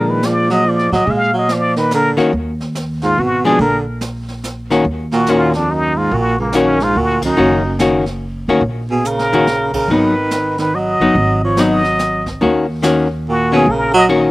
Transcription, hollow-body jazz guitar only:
0.00 0.98 F3 soft
0.00 0.98 G#3 medium
0.00 0.98 D4 soft
2.17 2.31 D#3 medium
2.17 2.31 A#3 medium
2.17 2.31 C#4 medium
2.17 2.32 F#4 medium
3.45 3.58 F3 medium
3.45 3.58 G#3 medium
3.45 3.59 D4 medium
4.71 4.84 D#3 medium
4.71 4.84 A#3 medium
4.71 4.84 C#4 medium
4.71 4.84 F#4 medium
5.28 5.52 D#3 medium
5.28 5.52 A#3 soft
5.28 5.52 C#4 medium
5.28 5.53 F#4 medium
6.54 6.78 D#3 medium
6.54 6.78 A#3 medium
6.54 6.79 C#4 medium
6.54 6.78 F#4 medium
7.37 7.61 D#3 medium
7.37 7.61 A#3 medium
7.37 7.62 C#4 medium
7.37 7.62 F#4 medium
7.80 8.04 D#3 medium
7.80 8.04 A#3 medium
7.80 8.04 C#4 medium
7.80 8.04 F#4 medium
8.49 8.62 D#3 medium
8.49 8.62 A#3 medium
8.49 8.62 C#4 medium
8.49 8.62 F#4 medium
9.33 9.46 D#3 medium
9.33 9.46 A#3 soft
9.33 9.46 C#4 medium
9.33 9.47 F#4 medium
9.90 10.14 F#3 medium
9.90 10.14 B3 soft
9.90 10.14 D#4 medium
11.01 11.14 F#3 medium
11.01 11.14 B3 medium
11.01 11.14 D#4 medium
11.58 11.82 F#3 medium
11.58 11.82 B3 medium
11.58 11.82 D#4 medium
12.41 12.65 D#3 medium
12.41 12.65 A#3 soft
12.41 12.65 C#4 soft
12.41 12.66 F#4 medium
12.83 13.07 D#3 medium
12.83 13.07 A#3 medium
12.83 13.07 C#4 medium
12.83 13.07 F#4 medium
13.52 13.65 D#3 medium
13.52 13.65 A#3 medium
13.52 13.66 C#4 medium
13.52 13.66 F#4 medium
14.09 14.30 D#3 medium
14.09 14.30 A#3 medium
14.09 14.30 C#4 medium
14.09 14.30 F#4 medium

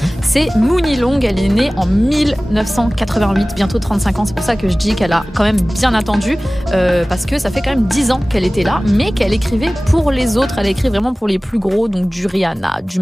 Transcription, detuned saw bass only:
0.00 0.17 A#1 medium
0.19 1.59 A#1 medium
1.60 1.93 A#1 medium
1.95 3.35 A#1 medium
3.36 3.70 A#1 medium
3.71 4.45 A#1 medium
4.47 4.67 F1 medium
4.69 5.02 A#1 medium
5.48 6.88 A#1 medium
6.89 7.23 A#1 medium
7.25 8.65 A#1 medium
8.66 8.99 A#1 medium
9.01 10.41 A#1 medium
10.43 10.76 A#1 medium
10.78 11.00 A#1 medium

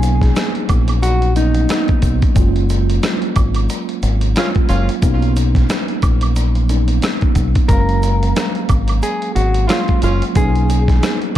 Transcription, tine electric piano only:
0.00 1.31 F#3 medium
0.00 1.31 A#3 medium
0.00 1.32 B3 medium
0.00 1.33 C#4 medium
0.00 1.34 D#4 medium
1.34 2.33 F#3 soft
1.34 2.36 A#3 medium
1.34 2.36 B3 soft
1.34 2.36 C#4 medium
1.34 2.37 D#4 medium
2.34 4.31 F#3 medium
2.34 4.32 G#3 medium
2.34 4.32 A#3 medium
2.38 4.33 C#4 medium
2.38 4.34 F4 medium
4.36 4.98 F#3 medium
4.36 5.03 G#3 soft
4.36 4.99 A#3 soft
4.36 5.02 C#4 soft
4.36 5.04 F4 medium
4.99 6.64 F#3 medium
4.99 6.65 A#3 medium
4.99 6.65 B3 medium
5.03 6.66 C#4 medium
5.03 6.67 D#4 medium
6.68 7.66 F#3 soft
6.68 7.69 A#3 medium
6.68 7.69 B3 soft
6.68 7.70 C#4 soft
6.68 7.70 D#4 medium
7.67 9.64 F#3 medium
7.67 9.65 G#3 medium
7.67 9.66 A#3 medium
7.71 9.66 C#4 medium
7.71 9.67 F5 medium
9.69 10.31 F#3 medium
9.69 10.36 G#3 soft
9.69 10.32 A#3 medium
9.69 10.35 C#4 soft
9.69 10.37 F4 medium
10.32 11.38 F#3 medium
10.32 11.38 A#3 medium
10.32 11.38 B3 medium
10.37 11.38 C#4 medium
10.37 11.38 D#4 medium

